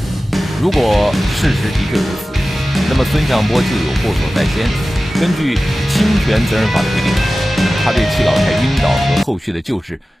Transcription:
0.03 fingered electric bass B1
0.14 fingered electric bass G#1
0.23 fingered electric bass G#1
0.33 fingered electric bass G#1, snare, open hi-hat
0.43 fingered electric bass G#1
0.72 fingered electric bass G#1, distorted electric guitar G#2 D#3, analog synth pad G#3 D#4 A#4, kick, open hi-hat
0.81 fingered electric bass G#1, distorted electric guitar G#2 D#3
0.91 fingered electric bass F#1, distorted electric guitar F#2 C#3, kick
1.02 fingered electric bass G#1, distorted electric guitar G#2 D#3
1.12 distorted electric guitar G#2 D#3, snare, open hi-hat
1.16 fingered electric bass G#1
1.21 fingered electric bass B1, distorted electric guitar B2 F#3, kick
1.33 fingered electric bass G#1, distorted electric guitar G#2 D#3
1.43 fingered electric bass C#2, distorted electric guitar C#3 G#3, kick
1.53 fingered electric bass G#1, distorted electric guitar G#2 D#3, open hi-hat
1.63 fingered electric bass G#1, distorted electric guitar G#2 D#3
1.73 fingered electric bass G#1, distorted electric guitar G#2 D#3, kick
1.95 snare, open hi-hat
2.34 fingered electric bass F#1, distorted electric guitar F#2 C#3, kick, open hi-hat
2.44 fingered electric bass B1, distorted electric guitar B2 F#3
2.55 fingered electric bass C#2, distorted electric guitar C#3 G#3 C#4
2.75 fingered electric bass D#2, distorted electric guitar D#3 A#3 D#4, snare, open hi-hat
2.94 fingered electric bass C#2, distorted electric guitar C#3 G#3 C#4, kick
3.16 fingered electric bass G#1, distorted electric guitar G#2 D#3, kick, open hi-hat
3.25 fingered electric bass B1, distorted electric guitar B2 F#3, snare
3.36 fingered electric bass G#1, distorted electric guitar G#2 D#3 G#3
3.54 fingered electric bass B1, distorted electric guitar B2 F#3 B3, analog synth pad B3 F#4 C#5, snare, open hi-hat
3.96 fingered electric bass G#1, distorted electric guitar G#2 D#3, analog synth pad G#3 D#4 A#4, kick, open hi-hat
4.06 fingered electric bass G#1, distorted electric guitar G#2 D#3
4.16 fingered electric bass F#1, distorted electric guitar F#2 C#3, kick
4.27 fingered electric bass G#1, distorted electric guitar G#2 D#3
4.36 fingered electric bass G#1, distorted electric guitar G#2 D#3, snare, open hi-hat
4.44 fingered electric bass B1, distorted electric guitar B2 F#3, kick
4.55 fingered electric bass G#1, distorted electric guitar G#2 D#3
4.65 fingered electric bass C#2, distorted electric guitar C#3 G#3, kick
4.75 fingered electric bass G#1, distorted electric guitar G#2 D#3, open hi-hat
4.84 fingered electric bass G#1, distorted electric guitar G#2 D#3
4.96 fingered electric bass G#1, distorted electric guitar G#2 D#3, kick
5.15 snare, open hi-hat
5.56 fingered electric bass F#1, distorted electric guitar F#2 C#3, kick, open hi-hat
5.66 fingered electric bass B1, distorted electric guitar B2 F#3
5.76 fingered electric bass C#2, distorted electric guitar C#3 G#3 C#4
5.95 fingered electric bass D#2, distorted electric guitar D#3 A#3 D#4, snare, open hi-hat
6.15 fingered electric bass C#2, distorted electric guitar C#3 G#3 C#4, kick
6.35 fingered electric bass G#1, distorted electric guitar G#2 D#3, kick, open hi-hat
6.46 fingered electric bass B1, distorted electric guitar B2 F#3
6.56 fingered electric bass G#1, distorted electric guitar G#2 D#3 G#3, lead electric guitar B4
6.74 distorted electric guitar B2 F#3 B3, analog synth pad B3 F#4 C#5, snare, open hi-hat
6.80 fingered electric bass B1
6.96 snare
7.06 snare
7.16 fingered electric bass G#1, distorted electric guitar G#2 D#3 G#3, lead electric guitar C5, kick, crash
7.38 fingered electric bass G#1, crash
7.58 fingered electric bass G#1, lead electric guitar C5, snare, crash
7.72 distorted electric guitar G#3, lead electric guitar A#4
7.76 distorted electric guitar G#2 D#3, lead electric guitar C5, crash
7.95 fingered electric bass G#1, lead electric guitar D#5, kick, crash
8.17 fingered electric bass G#1, kick, crash
8.36 fingered electric bass G#1, distorted electric guitar G#2 D#3 G#3, snare, crash
8.56 fingered electric bass G#1, crash
8.75 fingered electric bass C#2, distorted electric guitar C#3 G#3 C#4, kick, crash
8.80 lead electric guitar F5
8.97 fingered electric bass C#2, lead electric guitar F5, crash
9.17 fingered electric bass C#2, snare, crash

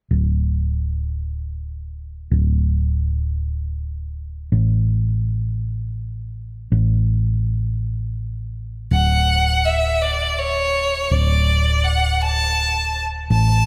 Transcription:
0.11 fingered electric bass D1
2.31 fingered electric bass D1
4.52 fingered electric bass A1
6.72 fingered electric bass A1
8.91 fingered electric bass D1, violin F#5
9.65 violin E5
10.02 violin D5
10.39 violin C#5
11.11 fingered electric bass D1, violin D5
11.85 violin F#5
12.22 violin A5
13.30 fingered electric bass A1, violin A5

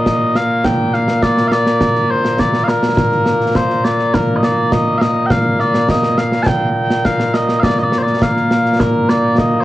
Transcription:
Already playing: bagpipes A#2 A#3 D#5
0.06 concert bass drum, snare
0.35 bagpipes F5, snare
0.64 bagpipes G5, concert bass drum, snare
0.93 bagpipes F5, snare
1.08 snare
1.22 bagpipes D5, concert bass drum, snare
1.37 snare
1.48 bagpipes F5
1.52 bagpipes D5, snare
1.66 snare
1.81 concert bass drum, snare
1.95 snare
2.11 bagpipes C5
2.25 snare
2.39 bagpipes D5, concert bass drum, snare
2.53 snare
2.64 bagpipes F5
2.68 bagpipes A#4, snare
2.83 snare
2.97 concert bass drum, snare
3.12 snare
3.26 snare
3.41 snare
3.55 bagpipes C5, concert bass drum, snare
3.70 snare
3.85 bagpipes D5, snare
3.99 snare
4.14 bagpipes A#4, concert bass drum, snare
4.36 bagpipes D#5
4.43 bagpipes D5, snare
4.72 bagpipes D#5, concert bass drum, snare
4.98 bagpipes D#5 F5, snare
5.26 bagpipes G5
5.30 bagpipes F5, concert bass drum, snare
5.60 bagpipes D5, snare
5.74 snare
5.88 bagpipes D#5, concert bass drum, snare
6.03 snare
6.18 bagpipes F5, snare
6.32 snare
6.43 bagpipes A5, concert bass drum, snare
6.47 bagpipes G5
6.91 snare
7.05 bagpipes F5, concert bass drum, snare
7.20 snare
7.34 bagpipes D#5, snare
7.49 snare
7.60 bagpipes D5 F5, concert bass drum, snare
7.78 bagpipes D#5, snare
7.83 bagpipes D5
7.92 snare
7.98 bagpipes C5
8.03 bagpipes D5
8.07 snare
8.22 bagpipes F5, concert bass drum, snare
8.37 snare
8.51 snare
8.65 snare
8.80 bagpipes A#4, concert bass drum, snare
9.09 bagpipes D5, snare
9.38 bagpipes D#5, concert bass drum, snare
9.61 bagpipes C5

